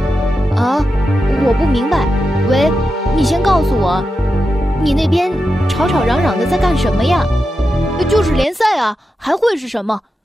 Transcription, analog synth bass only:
0.09 F#1
0.23 F#1
0.37 G1
0.51 G2
0.79 G1
0.93 G1
1.08 G2
1.22 G1
1.36 D2
1.50 G1
1.64 G1
1.92 G1
2.07 G1
2.21 G1
2.35 G1
2.49 G1
2.63 D1
2.77 D1
3.06 D1
3.20 G1
3.34 G1
3.48 G1
3.62 G1
3.76 G1
3.91 G1
4.19 G1
4.33 G1
4.47 G1
4.61 G1
4.75 G1
4.89 F#1
5.04 F#2
5.32 F#1
5.46 F#1
5.60 F#2
5.75 F#1
5.89 D2
6.03 F#1
6.17 F#1
6.45 F#1
6.59 F#1
6.74 F#1
6.88 F#1
7.02 F#1
7.16 E1
7.30 B1
7.58 B1
7.73 E1
7.87 E1
8.01 E1
8.15 E1
8.29 E1

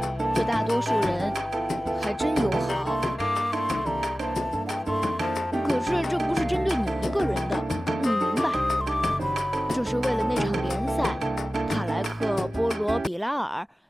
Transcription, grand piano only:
0.19 A#3 D4 E4 A4
0.53 A#3 D4 E4 A4
0.87 C#4 E4 G4
1.20 C#4 E4 G4
1.53 B3 E4 F4 A4
1.86 B3 E4 F4 A4
2.20 B3 E4 F4 A4
2.53 B3 E4 F4 A4
2.86 A#3 D4 E4 A4
3.20 A#3 D4 E4 A4
3.52 A#3 D4 E4 A4
3.85 A#3 D4 E4 A4
4.19 A#3 D4 E4 C5
4.53 A#3 D4 E4 A4
4.86 A#3 D4 E4 A4
5.20 A#3 D4 E4 A4
5.52 A3 D4 D#4 G4
5.86 A3 D4 D#4 G4
6.20 A3 D4 D#4 G4
6.54 A3 D4 D#4 A4
6.87 A#3 D4 E4 A4
7.19 A#3 D4 E4 A#4
7.54 A#3 D4 E4 A4
7.71 A5
7.87 A#3 D4 E4 A4
8.21 D4 D#4 G4 A4
8.54 D4 D#4 G4 C5
8.86 D4 D#4 G4 A4
9.19 D4 D#4 G4 C5
9.53 C4 D#4 A4
9.85 C4 D#4 A4
10.19 C4 D#4 A4
10.53 C4 D#4 A4
10.87 A#3 D4 E4 A4
11.22 A#3 D4 E4 A4
11.54 A#3 D4 E4 A4
11.88 A#3 D4 E4 A4
12.20 C#4 E4 G4
12.54 C#4 E4 G4
12.88 C#4 E4 G4

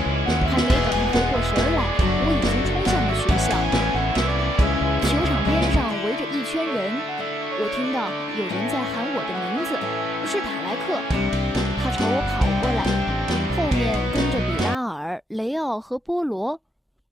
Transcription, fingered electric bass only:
0.06 C#2
0.28 D#2
0.70 E1
0.92 E1
1.14 E1
1.35 E1
1.57 E1
1.99 F#1
2.22 F#1
2.43 F#1
2.64 F#1
2.87 G#1
3.29 A1
3.52 A1
3.73 A1
3.94 A1
4.16 C2
4.59 C#2
4.81 C#2
5.03 C#2
5.24 C#2
5.46 C#2
11.11 C2
11.33 C2
11.55 C2
11.77 C2
11.99 G2
12.21 G1
12.41 C2
12.63 C2
12.85 C2
13.07 A1
13.28 E2
13.50 C2
13.72 B1
13.94 B1
14.15 B1
14.38 B1
14.59 F#2

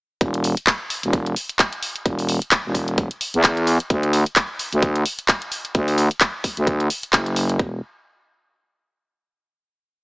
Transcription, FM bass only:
0.21 E1
1.03 E1
2.06 E1
2.65 E1
3.34 E2
3.44 E2
3.90 D2
4.72 D2
5.75 D2
6.57 D2
7.13 F#1
7.59 E1

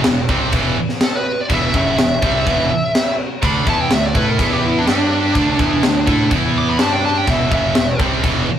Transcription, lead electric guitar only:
1.03 A4
1.17 B4
1.41 D5
1.53 E5
1.76 E5
3.45 B5
3.69 A5
3.81 G5
3.93 E5
4.05 D5
4.17 B4
4.29 A#4
4.41 A4
4.53 G4
4.66 E4
4.78 D4
4.90 D4
6.58 D6
6.70 B5
6.81 A5
6.93 G5
7.05 A5
7.17 G5
7.30 E5
7.53 E5

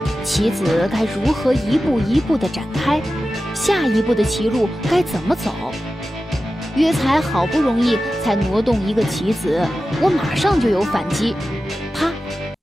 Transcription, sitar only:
Already playing: D4
0.35 E4
0.64 D4
1.23 C#4
2.77 C4
3.07 E4
3.22 A4
3.37 G4
3.66 A4
6.94 C4
7.25 E4
7.40 A4
7.56 G4
7.85 C#4 A4
9.64 B3
9.79 C#4
9.93 E4
10.09 C#4
10.23 E4
10.39 F#4
10.53 E4
10.82 D4

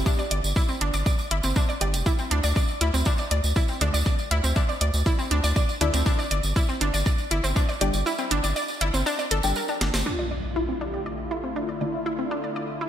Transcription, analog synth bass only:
0.31 G1
0.44 G1
0.81 G1
0.94 G1
1.31 G1
1.44 G1
1.81 G1
1.94 F1
2.31 D2
2.44 D2
2.81 D2
2.94 D2
3.31 D2
3.44 D2
3.81 D2
3.94 D2
4.31 D2
4.44 D2
4.81 D2
4.94 D2
5.31 D2
5.44 D2
5.81 D2
5.94 D2
6.31 G1
6.44 G1
6.81 G1
6.94 G1
7.31 G1
7.44 G1
7.81 G1
7.94 G1
8.31 G1
8.44 G1
8.81 G1
8.94 G1
9.31 G1
9.44 G1
9.81 G1
9.94 G1

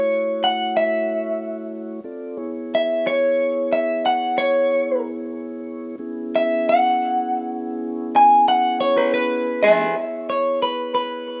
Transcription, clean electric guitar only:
Already playing: C#5
0.44 F#5
0.77 E5
2.75 E5
3.07 C#5
3.73 E5
4.06 F#5
4.38 C#5
6.36 E5
6.69 F#5
8.16 G#5
8.48 F#5
8.81 C#5
8.97 B4
9.14 B4
9.63 G#4 E5
10.30 C#5
10.62 B4
10.95 B4

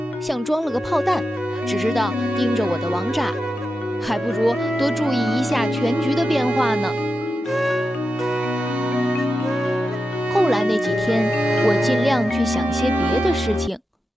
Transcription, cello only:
Already playing: F#4
0.13 D#4
0.62 F#4
4.04 E4
5.52 G#4
5.77 G#4
7.47 F#4
9.88 F#4
10.84 G#4
12.28 G4

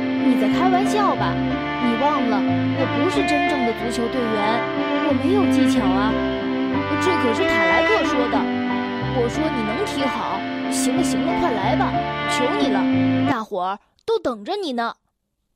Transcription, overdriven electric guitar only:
Already playing: D4 F4 A4
0.18 D3 A3 D4 F4 A4
0.83 A3 D4 F4 A4
1.49 D3 A3 D4 F4 A4
2.14 A3 D4 F4 A4
2.47 D4 F4 A4
2.81 D3 A3 D4 F4 A4
3.45 A3 D4 F4 A4
3.78 G3 C4 E4 C5
4.11 C3 E3 G3 C4 E4 C5
4.76 G3 C4 E4 C5
5.09 G3 C4 E4 C5
5.41 C3 E3 G3 C4 E4 C5
6.06 G3 C4 E4 C5
6.72 G3 D4 G4 B4
7.37 G3 D4 G4 B4
7.70 D4 G4 B4
8.03 G3 D4 G4 B4
8.68 G3 D4 G4 B4
9.01 D4 G4 B4
9.33 D3 A3 D4 F4 A4
9.98 A3 D4 F4 A4
10.30 D4 F4 A4
10.63 D3 A3 D4 F4 A4
11.28 A3 D4 F4 A4
11.61 D4 F4 A4
11.93 D3 A3 D4 F4 A4
12.59 A3 D4 F4 A4
12.92 D4 F4 A4
13.25 D3 A3 D4 F4 A4

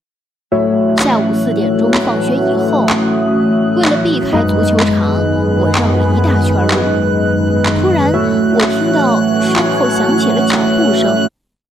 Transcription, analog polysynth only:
0.52 A3 F#4 C#5 E5
4.33 F#2 G#3 D#4 B4 D#5
8.14 A3 F#4 C#5 E5

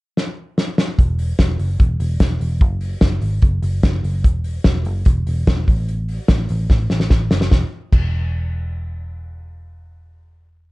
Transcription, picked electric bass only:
0.99 E1
1.39 E1
1.59 F#1
1.79 E1
2.00 E1
2.20 E1
2.40 E1
2.61 F#1
3.02 F#1
3.22 G#1
3.43 F#1
3.62 F#1
3.83 F#1
4.03 F#1
4.25 E1
4.65 E1
4.86 F#1
5.06 E1
5.27 E1
5.47 E1
5.68 A1
6.29 A1
6.50 A1
6.70 A1
6.91 A1
7.11 A1
7.31 F#1
7.52 E1
7.93 E1

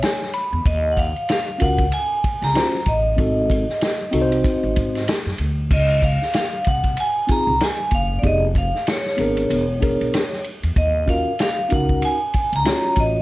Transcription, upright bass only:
0.53 E2
0.65 D#2
1.62 C#2
2.42 C#2
2.87 A1
3.18 G#1
4.13 C2
4.63 G#1
4.77 G#2
5.26 F#2
5.40 D2
5.71 C#2
6.67 C2
7.47 C2
7.92 F#1
8.23 F1
9.19 G#1
9.50 E1
10.01 B1
10.64 E2
10.76 D#2
11.72 C#2
12.53 C#2
12.97 A1

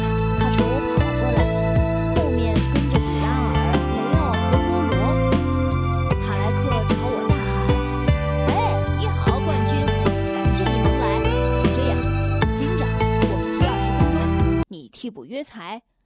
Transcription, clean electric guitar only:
Already playing: A3 A4
0.41 A3 A4
0.61 B3 B4
1.00 D4 D5
1.39 E4 E5
2.96 A3 A4
3.55 A3 A4
3.73 G3 G4
4.33 A3 A4
4.53 A3 A4
4.92 C4 C5
6.11 B3 B4
6.71 B3 B4
6.90 A3 A4
7.29 G3 G4
7.69 B3 B4
8.08 D4 D5
9.28 A3 A4
9.88 A3 A4
10.06 G3 G4
10.66 A3 A4
10.86 A3 A4
11.25 B3 B4
12.42 A3 A4
13.00 A3 A4
13.62 G3 G4

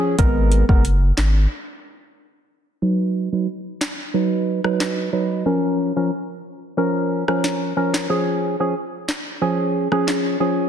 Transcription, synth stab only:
Already playing: F3 C#4 G#4
0.18 G#3 B3 A#4
0.69 G#3 B3 A#4
2.82 F#3 D#4 B4
3.32 F#3 D#4 B4
4.14 F#3 D#4 B4
4.64 F#3 D#4 B4
5.13 F#3 D#4 B4
5.46 F3 C#4 A#4
5.96 F3 C#4 A#4
6.77 F3 C#4 A#4
7.28 F3 C#4 A#4
7.77 F3 C#4 A#4
8.10 F3 C#4 G#4
8.60 F3 C#4 G#4
9.42 F3 C#4 G#4
9.92 F3 C#4 G#4
10.40 F3 C#4 G#4

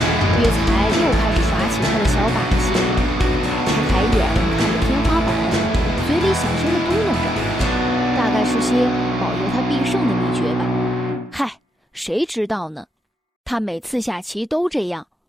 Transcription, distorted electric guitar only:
0.00 E3 G#3 B3 E4
0.22 E3 G#3 B3 E4
0.44 A2 E3 A3 C#4 E4
0.67 A2 E3 A3 C#4 E4
0.91 A2 E3 A3 C#4 E4
1.14 A2 E3 A3 C#4 E4
1.36 A2 E3 A3 C#4 E4
1.60 A2 E3 A3 C#4 E4
1.83 A2 E3 A3 C#4 E4
2.06 B2 F#3 B3 D4 F#4
2.29 B2 F#3 B3 D4 F#4
2.52 B2 F#3 B3 D4 F#4
2.75 B2 F#3 B3 D4 F#4
2.98 B2 F#3 B3 D4 F#4
3.20 B2 F#3 B3 D4 F#4
3.44 B2 F#3 B3 D4 F#4
3.67 B2 F#3 B3 D4 F#4
3.90 B2 F#3 B3 D4 F#4
4.12 A2 E3 A3 C#4 E4
4.35 A2 E3 A3 C#4 E4
4.58 A2 E3 A3 C#4 E4
4.81 A2 E3 A3 C#4 E4
5.05 A2 E3 A3 C#4 E4
5.28 A2 E3 A3 C#4 E4
5.50 A2 E3 A3 C#4 E4
5.73 E3 G#3 B3 E4
5.97 E3 G#3 B3 E4
6.20 E3 G#3 B3 E4
6.44 E3 G#3 B3 E4
6.67 E3 G#3 B3 E4
6.90 E3 G#3 B3 E4
7.13 E3 G#3 B3 E4
7.36 E3 G#3 B3 E4
7.59 B2 F#3 B3 D4
7.63 F#4

